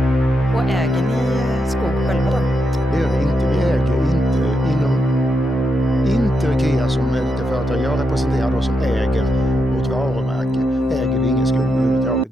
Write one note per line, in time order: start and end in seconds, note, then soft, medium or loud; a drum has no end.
0.00 9.09 C2 medium
0.00 9.09 C3 medium
0.00 9.12 B4 medium
9.09 12.24 C2 medium
9.09 12.24 C3 medium
9.09 12.24 C4 medium
9.09 12.24 E5 medium
9.09 impact medium
11.30 12.24 G4 medium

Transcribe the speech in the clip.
Och äger ni eh, skog själva där? Det gör vi inte. Vi äger inte inom inte Ikea som är det företag jag representerar då som äger vårt varumärke, äger vi ingen skog överhuvudtaget.